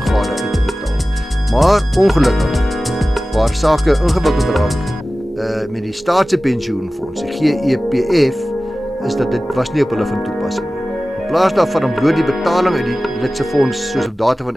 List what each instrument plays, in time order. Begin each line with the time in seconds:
Already playing: synth texture G#6
0.06 analog synth bass G#1, grand piano G#3 B3 D#4 F#4 A#4, kick, shaker
0.24 shaker
0.37 shaker
0.54 analog synth bass G#1, kick, shaker
0.69 cross-stick, shaker
0.85 analog synth bass G#1, shaker
0.99 kick, shaker
1.16 shaker
1.30 analog synth bass G#1, shaker
1.47 shaker
1.61 kick, high conga, shaker
1.78 analog synth bass G#1, shaker
1.93 low conga, shaker
2.09 analog synth bass G#1, cross-stick, high conga, shaker
2.22 grand piano G#3 B3 D#4 F#4 A#4, high conga, shaker
2.40 high conga, low conga, shaker
2.53 analog synth bass G#1, grand piano G#3 B3 D#4 F#4 A#4, kick, shaker
2.71 shaker
2.85 low conga, shaker
3.01 analog synth bass G#1, kick, shaker
3.17 cross-stick, shaker
3.32 analog synth bass G#1, shaker
3.47 kick, shaker
3.64 shaker
3.77 analog synth bass G#1, shaker
3.95 shaker
4.08 kick, high conga, shaker
4.24 analog synth bass G#1, grand piano G#3 B3 D#4 F#4 B4, shaker
4.39 low conga, shaker
4.56 analog synth bass D#2, cross-stick, high conga, shaker
4.70 kick, high conga, shaker
4.87 high conga, low conga, shaker
5.00 grand piano G#3 C4 C#4 F4 A#4, string section G#3 G#4 A#4, vibraphone F4, synth texture G#6
5.33 vibraphone G#4
5.63 cross-stick
6.26 vibraphone A#4
6.57 vibraphone F4
7.03 cross-stick
7.15 grand piano G#3 C4 C#4 F4 A#4
7.46 grand piano G#3 A#3 C#4 F4 A#4, vibraphone C#5
7.81 vibraphone A#4
8.10 cross-stick
8.73 vibraphone C5
8.98 grand piano G#3 C4 C#4, vibraphone A#4
9.02 grand piano F4 A#4, vibraphone G#4
9.50 cross-stick
9.94 grand piano G#3 B3 D#4 F#4 A#4, string section B3 F#4
10.28 vibraphone A#4
10.58 cross-stick
10.89 vibraphone C#5
11.20 vibraphone D#5
11.98 cross-stick
12.11 grand piano G#3 B3 D#4 F#4 A#4
12.41 grand piano G#3 B3 D#4 F#4 A#4
12.46 vibraphone F#4
12.77 vibraphone G#4
13.04 cross-stick
13.39 vibraphone A#4
13.96 grand piano G#3 B3 D#4 F#4 A#4